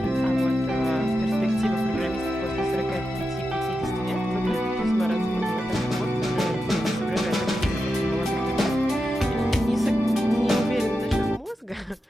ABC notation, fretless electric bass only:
X:1
M:6/8
L:1/8
Q:3/8=63
K:Clyd
V:1 name="Fretless electric bass" clef=bass
C,,6 | C,,6 | B,,,6 | B,,,6 |
C,,4- C,, F,,, | B,,,4- B,,, A,,, |]